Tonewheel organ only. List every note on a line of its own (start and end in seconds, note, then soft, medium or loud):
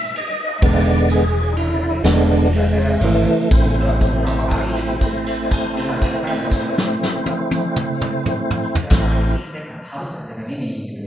0.00 0.15 E5 medium
0.18 0.62 D#5 medium
0.62 1.24 D3 medium
0.62 1.25 G#3 medium
0.62 1.25 B3 medium
0.62 1.09 D5 medium
1.11 1.56 G#4 medium
1.57 2.03 E4 medium
2.04 2.48 D3 medium
2.04 2.48 G#3 soft
2.04 2.49 B3 medium
2.04 2.52 D4 loud
2.55 3.01 G#3 medium
3.04 3.49 E3 medium
3.04 3.51 A3 loud
3.52 8.76 A3 medium
3.52 8.76 C4 medium
3.52 8.76 E4 medium
3.52 8.76 C5 medium
8.91 9.36 A3 medium
8.91 9.36 C4 medium
8.91 9.36 E4 medium
8.91 9.36 C5 medium